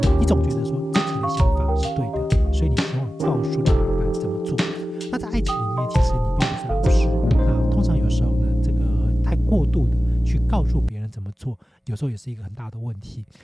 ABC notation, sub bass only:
X:1
M:4/4
L:1/16
Q:"Swing 16ths" 1/4=66
K:Bbdor
V:1 name="Sub bass" clef=bass
E,,2 z4 D,,2 z D,, D,,2 z4 | F,,,2 z4 z G,,, z2 E,,, F,,, z G,,, =A,,,2 | B,,,16 |]